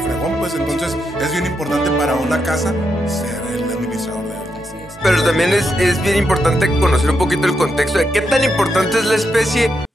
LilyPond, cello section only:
\new Staff \with { instrumentName = "Cello section" } { \clef bass \time 3/4 \key a \major \tempo 4 = 110 e'2 a'8 r8 | d'8. cis'16 b8. a16 gis8. b16 | b4 a4. r8 | a,8. gis,16 fis,8. e,16 cis,16 fis,16 e,8 |
d,8. cis,16 d,4. r8 | a,2 d,4 | }